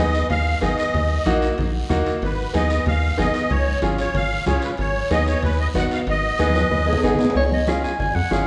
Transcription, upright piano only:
0.00 0.20 B3 medium
0.00 0.20 D#4 medium
0.00 0.20 G#4 medium
0.61 0.84 B3 medium
0.61 0.84 D#4 medium
0.61 0.84 G#4 medium
1.26 1.48 A#3 medium
1.26 1.48 D#4 medium
1.26 1.49 F#4 medium
1.89 2.12 A#3 medium
1.89 2.12 D#4 medium
1.89 2.13 F#4 medium
2.53 2.76 B3 medium
2.53 2.77 D#4 medium
2.53 2.77 G#4 medium
3.17 3.40 B3 medium
3.17 3.40 D#4 medium
3.17 3.41 G#4 medium
3.82 4.05 C#4 medium
3.82 4.05 F4 medium
3.82 4.05 G#4 medium
4.46 4.69 C#4 medium
4.46 4.69 F4 medium
4.46 4.69 G#4 medium
5.11 5.33 B3 medium
5.11 5.33 D#4 medium
5.11 5.33 G#4 medium
5.75 5.97 B3 medium
5.75 5.97 D#4 medium
5.75 5.98 F#4 medium
6.39 6.61 B3 medium
6.39 6.62 D#4 medium
6.39 6.62 G#4 medium
7.03 7.26 B3 medium
7.03 7.26 D#4 medium
7.03 7.26 G#4 medium
7.67 7.90 C#4 medium
7.67 7.90 F4 medium
7.67 7.90 G#4 medium
8.31 8.46 C#4 medium
8.31 8.46 F4 medium
8.31 8.46 G#4 medium

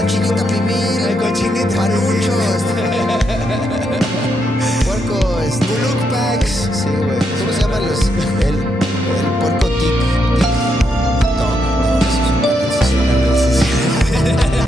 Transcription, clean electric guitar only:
0.00 1.60 G2 medium
0.00 0.21 C4 medium
0.00 0.25 A4 medium
0.22 0.61 A#3 medium
0.42 0.81 C4 soft
0.62 1.01 A#3 soft
0.82 1.41 C4 soft
1.02 1.81 A#3 medium
1.22 2.81 F4 medium
1.41 2.01 C4 medium
1.62 3.22 G2 medium
1.82 2.21 A#3 soft
2.01 2.41 C4 soft
2.22 2.61 A#3 soft
2.42 3.01 C4 soft
2.62 3.41 A#3 soft
2.82 4.41 F4 medium
3.02 3.42 C4 medium
3.22 4.80 A#2 medium
3.42 3.81 C4 soft
3.62 4.01 D4 soft
3.81 4.21 C4 soft
4.02 4.61 D4 medium
4.22 5.01 C4 medium
4.42 6.01 A4 medium
4.61 5.21 D4 soft
4.82 6.42 A#2 medium
5.01 5.41 C4 soft
5.22 5.61 D4 soft
5.42 5.81 C4 soft
5.61 6.21 D4 medium
5.82 6.61 C4 medium
6.01 6.65 A4 medium
6.22 6.81 D4 soft
6.41 8.01 G2 medium
6.62 7.01 A#3 medium
6.82 7.21 C4 soft
7.02 7.41 A#3 soft
7.21 7.82 C4 soft
7.41 8.21 A#3 medium
7.62 9.21 F4 medium
7.82 8.42 C4 soft
8.02 9.70 G2 medium
8.22 8.61 A#3 soft
8.42 8.82 C4 soft
8.62 9.01 A#3 soft
8.82 9.41 C4 medium
9.02 10.01 A#3 medium
9.22 10.41 F4 medium
9.42 10.01 C4 medium
9.62 12.81 A#2 medium
10.01 11.61 C4 medium
10.42 11.20 A4 medium
10.82 12.40 D4 medium
11.21 12.00 A4 medium
11.62 13.21 C4 medium
12.01 12.89 A4 medium
12.42 12.90 D4 medium
12.81 14.66 C3 loud
13.22 14.66 A#3 medium
13.62 14.41 G4 medium
14.02 14.66 E4 medium
14.42 14.66 G4 medium

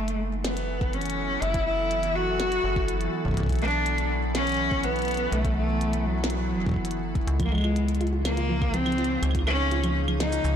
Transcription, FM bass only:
0.00 1.38 F#1 loud
1.42 2.59 F#1 loud
2.64 3.08 F#1 loud
3.25 3.34 F#1 loud
3.37 5.28 B1 medium
5.32 6.56 B1 medium
6.54 7.23 F#1 medium
7.27 9.18 C#2 loud
9.23 10.40 C#2 loud
10.44 10.56 C#2 loud

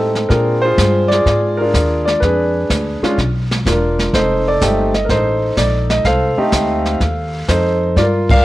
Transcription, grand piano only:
0.00 0.28 C4 soft
0.00 0.28 D#4 soft
0.00 0.32 A4 medium
0.29 1.65 C4 soft
0.29 1.60 D4 soft
0.29 0.64 F4 soft
0.29 0.63 G#4 soft
0.29 0.63 A#4 medium
0.62 1.11 F4 medium
0.62 1.11 G#4 medium
0.62 1.12 C5 medium
1.08 1.59 D5 loud
1.13 1.60 F4 medium
1.13 2.04 G#4 medium
1.57 2.19 D4 medium
1.57 2.19 F4 medium
1.57 2.03 A#4 medium
2.05 2.22 D5 medium
2.20 3.02 D4 medium
2.20 3.15 G#4 soft
2.20 2.98 B4 medium
3.03 3.16 G#3 medium
3.03 3.17 C#4 medium
3.03 3.17 D4 medium
3.03 3.17 F4 medium
3.67 4.11 D4 soft
3.67 4.11 F4 soft
3.67 4.11 A#4 medium
4.14 4.60 D#4 medium
4.14 4.47 A4 medium
4.14 4.45 C5 medium
4.48 5.10 A4 medium
4.48 4.92 D5 medium
4.62 4.91 A3 medium
4.62 4.91 C4 soft
4.62 4.91 D#4 medium
4.62 4.91 G4 medium
4.95 5.04 D#5 medium
5.05 5.09 A#4 medium
5.10 6.02 D#4 medium
5.10 6.02 A4 soft
5.10 5.54 C5 medium
5.57 5.91 D5 medium
5.90 6.04 D#5 medium
6.05 7.45 A4 medium
6.05 7.45 C5 medium
6.05 7.45 F5 medium
6.38 6.98 A3 medium
6.38 6.98 C4 medium
6.38 6.98 D#4 medium
6.38 6.98 G4 medium
7.49 7.94 D#4 medium
7.49 7.94 A4 medium
7.49 7.93 C5 medium
7.97 8.44 F4 medium
7.97 8.31 A#4 medium
7.97 8.04 D5 medium
8.31 8.44 A#4 medium
8.31 8.44 D5 medium
8.31 8.44 F5 medium

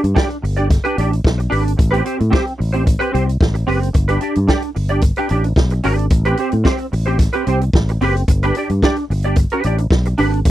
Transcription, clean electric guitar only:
0.02 muted clean electric guitar stroke soft
0.15 0.35 D4 medium
0.15 0.29 G4 medium
0.15 0.29 D5 medium
0.29 muted clean electric guitar stroke medium
0.42 muted clean electric guitar stroke soft
0.57 0.68 D4 soft
0.57 0.69 G4 medium
0.57 0.70 D5 medium
0.69 muted clean electric guitar stroke medium
0.84 0.96 D4 medium
0.84 0.97 G4 medium
0.84 0.99 B4 medium
0.97 1.13 D4 medium
0.97 1.11 G4 medium
0.97 1.11 D5 medium
1.11 muted clean electric guitar stroke soft
1.38 muted clean electric guitar stroke soft
1.50 1.70 D4 medium
1.50 1.65 G4 medium
1.50 1.64 B4 medium
1.65 muted clean electric guitar stroke soft
1.77 muted clean electric guitar stroke soft
1.91 2.03 C4 medium
1.91 2.04 G4 medium
1.91 2.06 B4 loud
2.04 2.21 C4 medium
2.04 2.19 G4 medium
2.04 2.19 C5 medium
2.19 muted clean electric guitar stroke soft
2.30 2.51 C4 medium
2.30 2.46 G4 loud
2.30 2.45 C5 loud
2.46 muted clean electric guitar stroke medium
2.58 muted clean electric guitar stroke soft
2.73 2.84 C4 medium
2.73 2.85 G4 medium
2.73 2.86 C5 medium
2.85 muted clean electric guitar stroke medium
2.99 3.10 C4 medium
2.99 3.12 G4 medium
2.99 3.13 B4 medium
3.12 3.29 C4 medium
3.12 3.26 G4 medium
3.12 3.26 C5 medium
3.26 muted clean electric guitar stroke medium
3.54 muted clean electric guitar stroke soft
3.67 3.87 C4 medium
3.67 3.81 G4 medium
3.67 3.80 B4 medium
3.81 muted clean electric guitar stroke medium
3.93 muted clean electric guitar stroke soft
4.08 4.19 D4 medium
4.08 4.21 G4 medium
4.08 4.22 B4 medium
4.21 4.37 D4 medium
4.21 4.36 G4 medium
4.21 4.35 D5 medium
4.36 muted clean electric guitar stroke soft
4.48 4.68 D4 medium
4.48 4.63 G4 medium
4.48 4.62 D5 medium
4.63 muted clean electric guitar stroke soft
4.75 muted clean electric guitar stroke soft
4.89 5.02 D4 soft
4.89 5.02 G4 medium
4.89 5.04 D5 medium
5.17 5.29 D4 medium
5.17 5.30 G4 medium
5.17 5.31 B4 medium
5.30 5.46 D4 medium
5.30 5.44 G4 medium
5.30 5.44 D5 medium
5.44 muted clean electric guitar stroke soft
5.71 muted clean electric guitar stroke soft
5.84 6.04 D4 medium
5.84 5.98 G4 medium
5.84 5.96 B4 loud
5.98 muted clean electric guitar stroke soft
6.11 muted clean electric guitar stroke soft
6.25 6.37 C4 medium
6.25 6.38 G4 medium
6.25 6.40 B4 medium
6.38 6.54 C4 medium
6.38 6.52 G4 medium
6.38 6.51 C5 medium
6.52 muted clean electric guitar stroke soft
6.64 6.85 C4 medium
6.64 6.79 G4 medium
6.64 6.79 C5 medium
6.79 muted clean electric guitar stroke soft
6.92 muted clean electric guitar stroke medium
7.06 7.18 C4 medium
7.06 7.18 G4 medium
7.06 7.20 C5 medium
7.19 muted clean electric guitar stroke soft
7.33 7.45 C4 medium
7.33 7.46 G4 medium
7.33 7.48 B4 medium
7.46 7.63 C4 medium
7.46 7.61 G4 medium
7.46 7.61 C5 medium
7.61 muted clean electric guitar stroke soft
7.89 muted clean electric guitar stroke soft
8.01 8.21 C4 medium
8.01 8.16 G4 loud
8.01 8.15 B4 loud
8.16 muted clean electric guitar stroke soft
8.29 muted clean electric guitar stroke soft
8.43 8.55 D4 medium
8.43 8.56 G4 medium
8.43 8.57 B4 medium
8.56 8.72 D4 medium
8.56 8.71 G4 medium
8.56 8.70 D5 medium
8.70 muted clean electric guitar stroke soft
8.83 9.03 D4 medium
8.83 8.97 G4 medium
8.83 8.97 D5 loud
8.97 muted clean electric guitar stroke medium
9.10 muted clean electric guitar stroke soft
9.24 9.37 D4 medium
9.24 9.37 G4 medium
9.24 9.39 D5 medium
9.38 muted clean electric guitar stroke soft
9.52 9.63 D4 medium
9.52 9.64 G4 medium
9.52 9.66 B4 medium
9.64 9.80 D4 medium
9.64 9.79 G4 medium
9.64 9.78 D5 medium
9.78 muted clean electric guitar stroke medium
10.06 muted clean electric guitar stroke medium
10.18 10.38 D4 medium
10.18 10.33 G4 medium
10.18 10.31 B4 loud
10.33 muted clean electric guitar stroke soft
10.45 muted clean electric guitar stroke medium

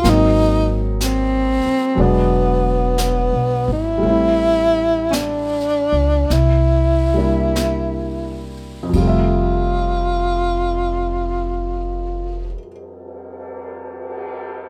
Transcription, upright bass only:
0.04 1.62 G#1 medium
1.66 muted upright bass stroke soft
1.98 3.29 E1 medium
3.33 3.66 B1 medium
3.68 4.01 G#1 medium
4.03 5.88 A1 medium
5.92 6.28 C#2 medium
6.30 8.91 C2 medium
8.94 12.53 F1 medium

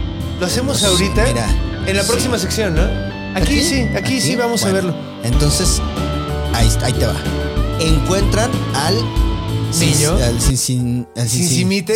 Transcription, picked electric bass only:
0.19 0.39 E1 medium
0.52 0.71 E1 medium
0.83 1.22 D2 medium
1.48 1.68 E1 medium
1.80 2.00 E1 medium
2.12 2.32 E1 medium
2.44 2.77 E1 medium
2.77 2.96 G1 medium
3.09 3.28 G1 medium
3.41 3.60 E2 medium
3.73 3.92 C#2 medium
5.32 5.53 D2 loud
5.65 5.85 D2 medium
5.97 6.17 D2 medium
6.29 6.50 D2 medium
6.61 6.81 A2 medium
6.93 7.13 D2 medium
7.25 7.46 D2 medium
7.57 7.89 G#1 medium
7.89 8.09 A1 medium
8.20 8.41 A1 medium
8.52 8.73 A1 medium
8.84 9.05 A1 medium
9.16 9.37 E2 medium
9.48 9.68 A1 medium
9.80 10.00 A1 medium
10.13 10.33 E2 medium
10.44 10.50 D2 loud

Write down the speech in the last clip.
lo hacemos no sé, ahorita. mira. en la próxima Sí. sección, ¿no? Aquí, sí, aquí, sí, vamos Bueno, a verlo. Entonces, ahí, ahí te va. Encuentran al Niño. al cincin- al cincin- Cincimite.